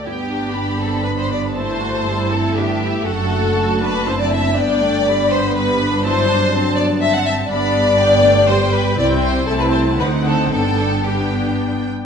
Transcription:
<<
  \new Staff \with { instrumentName = "Violin section" } { \time 3/4 \key g \major \tempo 4 = 120 g''4 b''2 | a''2 e''4 | fis''4 a''2 | g''4 b''4 b''4 |
a''4 a''4 a''4 | b''4 g''4 g''4 | g''4 a''4 fis''4 | g''4 g''4. r8 | }
  \new Staff \with { instrumentName = "Violin section" } { \time 3/4 \key g \major g'4. a'8 b'16 c''16 d''8 | c''4. a'8 g'4 | a'4. b'8 c''16 d''16 e''8 | d''4. c''8 b'4 |
c''4. d''8 e''16 fis''16 e''8 | d''2 c''8 b'8 | d''8 c''8 a'16 b'16 c''8 b'8 a'8 | a'4 g'4 r4 | }
  \new Staff \with { instrumentName = "Viola section" } { \time 3/4 \key g \major << { e'8 d'8 b4 d'4 | e'8 fis'8 e'4 d'8 e'8 | fis'2 e'4 | d'4 b2 |
e'8 d'8 c'8 b8 c'4 | d'2 g'4 | e'4 e'4 ees'4 | d'4 d'4. r8 | } \\ { b4 d'8 c'8 b4 | a4 g8 c'8 b4 | a4 a8 d'8 c'4 | b8 a8 g4 g8 d'8~ |
d'2. | b4 b8 a8 g4 | c'4 c'4 c'4 | b4 b4. r8 | } >> }
  \new Staff \with { instrumentName = "French horn section" } { \time 3/4 \key g \major << { d'2. | e'2. | d'2.~ | d'2. |
d'2. | b2. | e'4 e'4 ees'4 | d'4 d'4. r8 | } \\ { b2. | a2.~ | a2. | b2. |
fis2. | g2. | g4 a4 c'4 | b4 b4. r8 | } >> }
  \new Staff \with { instrumentName = "Cello section" } { \clef bass \time 3/4 \key g \major g,2.~ | g,2. | fis,2. | g,2.~ |
g,2. | g,2. | c4 c4 d4 | g,2~ g,8 r8 | }
  \new Staff \with { instrumentName = "Double bass section" } { \clef bass \time 3/4 \key g \major g,,2.~ | g,,2. | fis,,2. | g,,2.~ |
g,,2. | g,,2. | c,4 c,4 d,4 | g,,2~ g,,8 r8 | }
>>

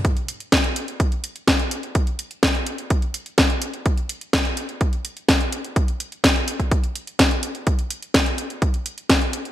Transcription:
\new DrumStaff \with { instrumentName = "Drums" } \drummode { \time 4/4 \tempo 4 = 126 <hh bd>16 hh16 hh16 hh16 <hh bd sn>16 hh16 hh16 hh16 <hh bd>16 hh16 hh16 hh16 <hh bd sn>16 hh16 hh16 hh16 | <hh bd>16 hh16 hh16 hh16 <hh bd sn>16 hh16 hh16 hh16 <hh bd>16 hh16 hh16 hh16 <hh bd sn>16 hh16 hh16 hh16 | <hh bd>16 hh16 hh16 hh16 <hh bd sn>16 hh16 hh16 hh16 <hh bd>16 hh16 hh16 hh16 <hh bd sn>16 hh16 hh16 hh16 | <hh bd>16 hh16 hh16 hh16 <hh bd sn>16 hh16 hh16 <hh bd>16 <hh bd>16 hh16 hh16 hh16 <hh bd sn>16 hh16 hh16 hh16 |
<hh bd>16 hh16 hh16 hh16 <hh bd sn>16 hh16 hh16 hh16 <hh bd>16 hh16 hh16 hh16 <hh bd sn>16 hh16 hh16 hh16 | }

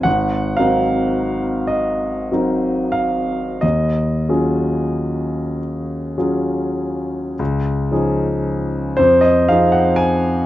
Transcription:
\new Staff \with { instrumentName = "Grand piano" } { \time 6/8 \key des \major \tempo 4. = 35 << { ges''8 f''4 ees''4 f''8 | ees''4. r4. | r4. c''16 ees''16 f''16 ges''16 aes''8 | } \\ { aes,,8 <ges c' ees' bes'>4. <ges c' ees' bes'>4 | ees,8 <ges des' f' aes'>4. <ges des' f' aes'>4 | des,8 <f des' ees' aes'>4 f,8 <f c' ees' aes'>4 | } >> }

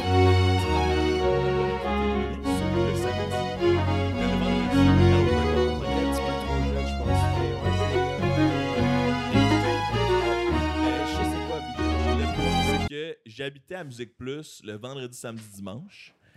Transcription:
<<
  \new Staff \with { instrumentName = "Violin section" } { \time 2/4 \key fis \major \tempo 4 = 103 fis''4 ais''16 gis''16 fis''8 | cis''4 r4 | fis''8 fis''8 fis''8 fis''8 | eis''8 eis''8 eis''8 eis''8 |
fis''8 fis''8 fis''8 fis''8 | fis''8 fis''8 eis''8 eis''8 | ais''8 fis''8 b''8 fis''8 | gis''8 eis''8 gis''8 eis''8 |
\key ees \minor ces'''8 aes''8 bes''8 aes''8 | bes''8 ges''8 bes''8 ges''8 | ees''16 des''16 ees''16 f''16 g''8. f''16 | }
  \new Staff \with { instrumentName = "Violin section" } { \time 2/4 \key fis \major <fis' ais'>4 <fis' ais'>4 | <fis' ais'>4 <eis' gis'>8 r8 | <ais' cis''>8 <ais' cis''>8 <b' dis''>8 <b' dis''>8 | <gis' cis''>8 <gis' cis''>8 <gis' cis''>8 <gis' cis''>8 |
<ais' cis''>8 <ais' cis''>8 b'8 b'8 | <ais' cis''>8 <ais' cis''>8 ais'16 b'16 cis''8 | <fis' cis''>8 ais'8 <fis' dis''>8 <b' fis''>8 | <eis' cis''>8 <gis' b'>8 <eis' cis''>8 <gis' b'>8 |
\key ees \minor <aes' f''>8 <ces'' aes''>8 <aes' d''>8 <bes' f''>8 | <ges' ees''>8 <bes' ges''>8 ges'16 aes'16 bes'8 | ges'4 aes'4 | }
  \new Staff \with { instrumentName = "Viola section" } { \time 2/4 \key fis \major <fis cis'>4 <fis dis'>4 | <fis fis'>4 <gis cis'>8 r8 | cis'16 dis'16 eis'8 fis'16 gis'16 fis'8 | eis'16 dis'16 cis'8 b4 |
cis'16 dis'16 eis'8 fis'16 gis'16 fis'8 | cis'4 r4 | cis'16 dis'16 eis'8 fis'16 gis'16 fis'8 | eis'16 dis'16 cis'8 b4 |
\key ees \minor des'16 ees'16 f'8 aes'16 ges'16 f'8 | ees'4. r8 | <ees' ges'>8 <ees' ges'>8 <d' aes'>8 <d' aes'>8 | }
  \new Staff \with { instrumentName = "Cello section" } { \clef bass \time 2/4 \key fis \major fis'4 fis'4 | ais'4 gis'8 fis'8 | fis,4 fis,4 | fis,4 fis,4 |
fis,4 dis,4 | cis,4 cis,4 | fis,4 fis,4 | fis,4 fis,4 |
\key ees \minor aes,4 bes,4 | ees4 ees4 | ees,4 f,4 | }
  \new Staff \with { instrumentName = "Double bass section" } { \clef bass \time 2/4 \key fis \major fis,4 dis,4 | cis,4 cis,8 r8 | fis,,4 fis,,4 | fis,,4 fis,,4 |
fis,,4 dis,4 | cis,4 cis,4 | fis,,4 fis,,4 | fis,,4 fis,,4 |
\key ees \minor aes,,4 bes,,4 | ees,4 ees,4 | ees,4 f,,4 | }
>>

